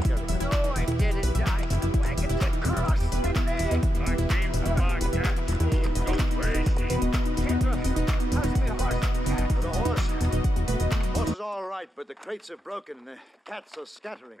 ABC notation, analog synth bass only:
X:1
M:4/4
L:1/16
Q:1/4=127
K:Em
V:1 name="Analog synth bass" clef=bass
z E,,, E,,, E,,, z2 E,,, E,,,2 B,,, B,,, B,,, z2 F,,, F,,, | z E,,, E,,, E,,, z2 E,,, E,,, z E,, E,,, E,,, z2 E,,, E,, | z E,,, E,,, E,,, z2 E,,, E,,,2 B,,, E,,, E,,, z2 E,,, E,, | z E,,, E,,, E,,, z2 E,,, E,,, z E,, E,,, E,,, z2 E,,, E,, |
z E,,, E,,, E,,, z2 E,,, E,,, z E,,, E,,, E,,, z2 F,,, F,,, | z E,,, E,,, E,,, z2 E,,, E,,, z E,, E,,, E,,, z2 E,,, E,, |]